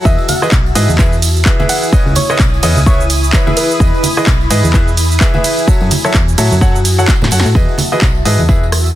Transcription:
Already playing: F#4
0.05 E2 E3 E4 G#4 B4 D#5 E5, kick, tambourine, shaker
0.18 tambourine
0.28 F#5, open hi-hat, ride, tambourine, high conga, shaker
0.42 E3 E4 G#4 B4 D#5, cross-stick, tambourine, shaker
0.52 B1, kick, clap, tambourine, shaker
0.66 tambourine
0.75 G#2 E3 E4 G#4 B4 D#5, open hi-hat, ride, tambourine, shaker
0.89 E2 G#5 D#6, tambourine, high conga, shaker
0.98 E3 E4 G#4 B4 E5, kick, clap, tambourine, shaker
1.12 tambourine, shaker
1.22 open hi-hat, ride, tambourine, shaker
1.36 tambourine, shaker
1.45 E3 E4 G#4 B4 E5, kick, clap, tambourine, shaker
1.59 E3 E4 G#4 B4 E5, tambourine, high conga
1.69 F#5, open hi-hat, ride, tambourine, shaker
1.83 F#5, tambourine, shaker
1.93 C#3 E4 B4 C#5 D#5, kick, tambourine, shaker
2.06 C#2, tambourine
2.15 C#5, open hi-hat, ride, tambourine, high conga, shaker
2.23 B5
2.29 C#3 E4 B4 C#5 D#5, cross-stick, tambourine, shaker
2.39 B1, kick, clap, tambourine, shaker
2.54 tambourine
2.63 E2 C#3 E4 B4 C#5 D#5, open hi-hat, ride, tambourine, shaker
2.77 C#2, tambourine, high conga, shaker
2.86 C#3 E4 B4 C#5 E5, kick, tambourine, shaker
3.00 tambourine, shaker
3.10 open hi-hat, ride, tambourine, shaker
3.23 tambourine, shaker
3.33 E3 E4 B4 C#5 E5, kick, clap, tambourine, shaker
3.47 E3 E4 G#4 B4 E5, tambourine, high conga
3.57 B4, open hi-hat, ride, tambourine, shaker
3.71 tambourine, shaker
3.80 E2 E3 E4 G#4 B4 D#5, kick, tambourine, shaker
3.95 tambourine
4.03 open hi-hat, ride, tambourine, high conga, shaker
4.17 E3 E4 G#4 B4 D#5, cross-stick, tambourine, shaker
4.27 B1, kick, clap, tambourine, shaker
4.41 tambourine
4.50 G#2 E3 E4 G#4 B4 D#5 G#5, open hi-hat, ride, tambourine, shaker
4.64 E2, tambourine, high conga, shaker
4.73 E3 E4 G#4 B4 E5, kick, clap, tambourine, shaker
4.88 tambourine, shaker
4.97 open hi-hat, ride, tambourine, shaker
5.11 tambourine, shaker
5.20 E3 E4 G#4 B4 E5, kick, clap, tambourine, shaker
5.34 E3 E4 G#4 B4 E5, tambourine, high conga
5.44 open hi-hat, ride, tambourine, shaker
5.58 tambourine, shaker
5.68 F#3 F#4 A4 C#5 E5, kick, tambourine, shaker
5.80 F#2, tambourine
5.91 open hi-hat, ride, tambourine, high conga, shaker
6.04 F#3 F#4 A4 C#5 E5, cross-stick, tambourine, shaker
6.14 E2, kick, clap, tambourine, shaker
6.28 tambourine, shaker
6.38 A2 F#3 F#4 A4 C#5 E5, open hi-hat, ride, tambourine, shaker
6.51 F#2, tambourine, high conga, shaker
6.61 F#3 F#4 A4 C#5 F#5, kick, tambourine, shaker
6.76 tambourine, shaker
6.85 open hi-hat, ride, tambourine, shaker
6.98 F#3 F#4 A4 C#5 F#5, tambourine, shaker
7.08 kick, snare, clap, tambourine, shaker
7.21 A2, snare, tambourine, high conga
7.31 F#2 F#4 A4 C#5 F#5, open hi-hat, ride, tambourine, shaker
7.40 snare
7.45 A2, tambourine, shaker
7.55 E2 E3 E4 G#4 B4 D#5, kick, tambourine
7.69 tambourine
7.78 open hi-hat, tambourine, high conga
7.92 E3 E4 G#4 B4 D#5, tambourine
7.99 B1 D#6, kick, clap, tambourine
8.15 tambourine
8.25 G#2 E3 E4 G#4 B4 D#5, open hi-hat, tambourine
8.39 E2 G#5, tambourine, high conga
8.49 E3 E4 G#4 B4 E5, kick, tambourine
8.63 tambourine
8.72 cross-stick, open hi-hat, tambourine
8.86 tambourine

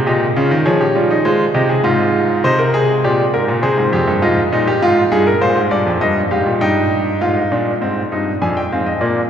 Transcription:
0.07 A#2 G4 D#5
0.37 C#3 F4
0.51 D#3
0.66 F3 G#4 C#5
0.81 G4
0.96 G3 F4
1.11 D#4
1.25 G#3 F4 C5
1.54 C3 G4 D#5
1.69 G#4
1.84 G#2 F4
2.44 C3 C5 D#5
2.59 A#4
2.74 G#4
3.04 A#2 G4 D5
3.33 G#2 A#4
3.48 A#2
3.62 C3 G#4 C5
3.78 G#2
3.93 F2 G4
4.07 G2
4.22 G#2 F4 D#5
4.52 A#2 D#4
4.67 G4
4.82 G#2 F4 F5
5.12 G2 G#4
5.27 A#4
5.41 A#2 C5 F5
5.56 G#2
5.71 G2 D5
5.87 F2
6.01 G2 D#5
6.31 G#2 G4 F5
6.46 A#2
6.61 G2 D#4 G5
7.21 G#2 F4 F5
7.37 D#4
7.52 A#2 D4
7.82 G#2 C4
8.12 G2 D#4
8.41 F2 D4 G#5
8.57 G5
8.72 G#2 C4 F5
8.86 D#5
9.01 A#2 A#3 D5

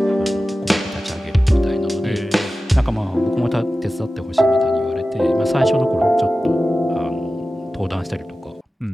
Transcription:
Already playing: G3 A#3 D4 G4 D5
0.26 closed hi-hat
0.49 closed hi-hat
0.67 snare, closed hi-hat
1.08 closed hi-hat
1.35 kick
1.47 G3, kick, closed hi-hat
1.51 C#4 F4
1.90 closed hi-hat
2.16 closed hi-hat
2.31 snare, closed hi-hat
2.70 kick, closed hi-hat
3.14 F3 C4 E4
4.38 G4 E5
5.20 F3 C4 E4 C5
5.61 A4 E5
6.01 A4 F5
6.43 E3 F3 C4

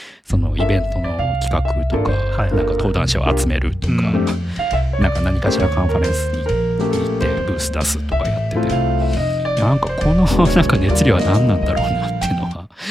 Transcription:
0.30 G1
0.58 A#3 D4 F4 A4 E5
1.04 D5, muted upright bass stroke
1.19 C2 F5
1.65 E5
1.92 G#1 A#3 D4 F4 A4 D5
2.06 G1 C5
2.51 A#3 D4 F4 A4 A#4
2.94 C2
3.26 A#3 D4 F4 G4
3.67 F#2
3.82 F2, ride
4.13 A3 C4 D4 G4
4.27 hi-hat pedal, ride
4.56 F5, muted upright bass stroke, ride
4.71 C2 E5, ride
4.93 C#5
5.01 D5, kick
5.15 hi-hat pedal, ride
5.44 A3 A#3 C#4 G4 C5, muted upright bass stroke
5.60 D#2 C#5, ride
5.89 A#4
6.03 C5, hi-hat pedal, ride
6.34 ride
6.46 A#1 A#4, ride
6.79 A3 A#3 C#4 G4, snare
6.91 A4, hi-hat pedal, ride
7.21 C5, kick, ride
7.37 D2
7.81 hi-hat pedal, ride
8.11 C#2 E5
8.25 A1, ride
8.55 A3 C4 E4 F4
8.69 C2 F5, hi-hat pedal, ride
9.01 E5
9.13 F1 D#5, ride
9.45 D5
9.57 hi-hat pedal, ride
9.87 C5, ride
10.01 E1 D5, ride
10.30 G#3 B3 D4 F#4
10.45 C#5, hi-hat pedal, ride
10.61 B1
10.75 C#2, ride
10.88 D#2 D3 G3 A#3 F4 D5, ride
11.18 D#5, snare, ride
11.34 hi-hat pedal
11.62 D2 D#5
11.76 A#1 F5, ride
12.21 F2 G5, hi-hat pedal, ride
12.51 ride

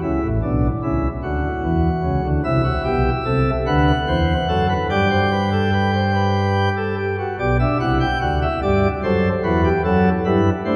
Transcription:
0.02 C#2 C#3 E4
0.22 A1 A2
0.42 B1 B2 D4
0.83 C#2 C#3 E4
1.23 D2 D3 F#4
1.63 E2 E3
2.03 C#2 C#3
2.24 D2 D3
2.44 C2 C3 E4 E5
2.64 F#4
2.84 B1 B2 G4
3.25 C2 C3 A4
3.66 D2 D3 B4 F#5
4.07 E2 E3 C5
4.48 F#2 F#3 A4
4.69 B4
4.90 G2 G3 D5 G5
5.10 C5
5.32 B4
5.52 A4
5.73 B4
5.94 C5
6.15 B4
6.77 A4
6.98 G4
7.18 F#4
7.39 B1 B2 G4 D5
7.59 D4 E5
7.80 C2 C3 E4 F#5
8.00 G5
8.21 D2 D3 F#4 F#5
8.42 E5
8.62 G2 G3 G4 D5
9.03 F#2 F#3 A4 C5
9.44 E2 E3 F#4 B4
9.64 G4
9.84 F#2 F#3 F#4 A4
10.25 G2 G3 E4 B4
10.65 A3 D4 C5

